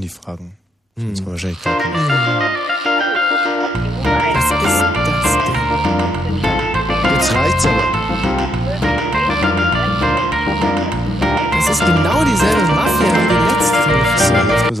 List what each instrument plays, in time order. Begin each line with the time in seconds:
1.36 long guiro
1.66 transistor combo organ D4 F4 A#4, clean electric guitar C5, short guiro
1.80 clean electric guitar A#4, short guiro
1.95 clean electric guitar D5, long guiro
2.10 transistor combo organ D4 F4 A#4, clean electric guitar F5
2.24 transistor combo organ D4 F4 C5, short guiro
2.40 clean electric guitar D#5, short guiro
2.55 clean electric guitar D5, long guiro
2.69 clean electric guitar F5
2.85 transistor combo organ D4 F4 A#4, clean electric guitar F5, short guiro
2.99 clean electric guitar G5, short guiro
3.15 clean electric guitar F5, long guiro
3.30 transistor combo organ D4 F4 A#4
3.45 transistor combo organ D4 F4 A#4, short guiro
3.60 short guiro
3.75 fingered electric bass A#1, high conga, high timbale, long guiro
4.05 fingered electric bass D2, transistor combo organ D4 F4 A#4, clean electric guitar A#4, high conga, high timbale, short guiro
4.20 high timbale, short guiro
4.35 fingered electric bass D2, clean electric guitar C5, high conga, high timbale, long guiro
4.50 transistor combo organ D4 F4 A#4, clean electric guitar D5
4.64 fingered electric bass F2, transistor combo organ D4 F4 A4, clean electric guitar F5, high conga, high timbale, low timbale, short guiro
4.80 clean electric guitar F5, high timbale, short guiro
4.95 fingered electric bass A#1, clean electric guitar D5, high conga, high timbale, long guiro
5.24 fingered electric bass D2, transistor combo organ D4 F4 A#4, clean electric guitar C5, high conga, high timbale, short guiro
5.40 high timbale, short guiro
5.54 fingered electric bass D2, clean electric guitar A#4, high conga, high timbale, long guiro
5.70 transistor combo organ D4 F4 A#4
5.84 fingered electric bass F2, transistor combo organ D4 F4 A#4, high conga, high timbale, short guiro
5.99 high timbale, short guiro
6.14 fingered electric bass F1, high conga, high timbale, long guiro
6.29 high conga
6.43 fingered electric bass A1, transistor combo organ C4 F4 A4, clean electric guitar A4, high conga, high timbale, short guiro
6.59 high timbale, short guiro
6.74 fingered electric bass A1, clean electric guitar C5, high conga, high timbale, long guiro
6.88 transistor combo organ C4 F4 A4, clean electric guitar D5, high conga
7.03 fingered electric bass C2, transistor combo organ C4 F4 C5, clean electric guitar F5, high conga, high timbale, low timbale, short guiro
7.20 clean electric guitar D#5, high timbale, short guiro
7.34 fingered electric bass F1, clean electric guitar C5, high conga, high timbale, long guiro
7.63 fingered electric bass A1, transistor combo organ C4 F4 A4, clean electric guitar C5, high conga, high timbale, short guiro
7.79 high timbale, short guiro
7.93 fingered electric bass A1, clean electric guitar A4, high conga, high timbale, long guiro
8.09 transistor combo organ C4 F4 C5, high conga
8.23 fingered electric bass C2, transistor combo organ C4 F4 G4, high conga, high timbale, short guiro
8.39 high timbale, short guiro
8.52 fingered electric bass A#1, high conga, high timbale, long guiro
8.82 fingered electric bass D2, transistor combo organ D4 F4 A#4, clean electric guitar A#4, high conga, high timbale, short guiro
8.98 high timbale, short guiro
9.12 fingered electric bass D2, clean electric guitar C5, high conga, high timbale, long guiro
9.27 transistor combo organ D4 F4 A#4, clean electric guitar D5, high conga
9.42 fingered electric bass F2, transistor combo organ D4 F4 A#4, clean electric guitar F5, high conga, high timbale, low timbale, short guiro
9.57 clean electric guitar F5, high timbale, short guiro
9.71 fingered electric bass A#1, clean electric guitar D5, high conga, high timbale, long guiro
9.87 high conga
10.01 fingered electric bass D2, transistor combo organ D4 F4 A#4, clean electric guitar C5, high conga, high timbale, short guiro
10.17 high timbale, short guiro
10.31 fingered electric bass D2, clean electric guitar A#4, high conga, high timbale, long guiro
10.46 transistor combo organ D4 F4 G4, high conga
10.62 fingered electric bass F2, transistor combo organ D4 F4 A#4, high conga, high timbale, short guiro
10.77 high timbale, short guiro
10.92 fingered electric bass A#1, high conga, high timbale, long guiro
11.06 high conga
11.21 fingered electric bass D2, transistor combo organ D4 F4 G4, clean electric guitar A#4, high conga, high timbale, short guiro
11.37 high timbale, short guiro
11.52 fingered electric bass D2, clean electric guitar C5, high conga, high timbale, long guiro
11.67 transistor combo organ D4 F4 A#4, clean electric guitar D5
11.80 fingered electric bass F2, transistor combo organ D4 F4 A#4, clean electric guitar F5, high conga, high timbale, low timbale, short guiro
11.96 clean electric guitar D5, high timbale, short guiro
12.11 fingered electric bass A#1, clean electric guitar A#4, high conga, high timbale, long guiro
12.26 high conga
12.40 fingered electric bass D2, transistor combo organ D4 F4 A#4, clean electric guitar C5, high conga, high timbale, short guiro
12.55 clean electric guitar A#4, high timbale, short guiro
12.69 fingered electric bass D2, clean electric guitar D5, high conga, high timbale, long guiro
12.85 transistor combo organ D4 F4 A#4, clean electric guitar C5, high conga, low timbale
13.00 fingered electric bass F2, transistor combo organ D4 F4 A#4, clean electric guitar A#4, high conga, low timbale, short guiro
13.14 clean electric guitar A4 C5, clarinet A4, low timbale, short guiro
13.30 fingered electric bass A#1, clean electric guitar A#4 D5, clarinet A#4, cowbell, high conga, long guiro
13.46 high conga
13.60 transistor combo organ D4 F4 A#4, high conga, short guiro
13.73 clean electric guitar D5 F5, clarinet D5, short guiro
13.89 fingered electric bass A#1, clarinet A#4, clean electric guitar A#4 D5, cowbell, high conga, low conga, long guiro
14.05 clean electric guitar D5 F5, clarinet D5
14.19 fingered electric bass F2, transistor combo organ D4 F4 G4, clarinet D5, clean electric guitar D5 G5, high conga, short guiro
14.34 clarinet D5, clean electric guitar D5 F5, short guiro
14.49 fingered electric bass A#1, clarinet A#4, clean electric guitar A#4 D5, cowbell, high conga, long guiro
14.63 clarinet A#4, clean electric guitar A#4 D5, high conga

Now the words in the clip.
die Fragen. Sonst haben wir wahrscheinlich gar keine. Mhm. Hallo, ihr habt die Nummer eines Was der ist das gewählt. Jetzt reicht's aber. Wir befinden uns zwölf Kilometer südwestlich von der Stadtmitte Leipzig. Das ist genau dieselbe Mafia wie die letzte Telefonnummer. So, jetzt pass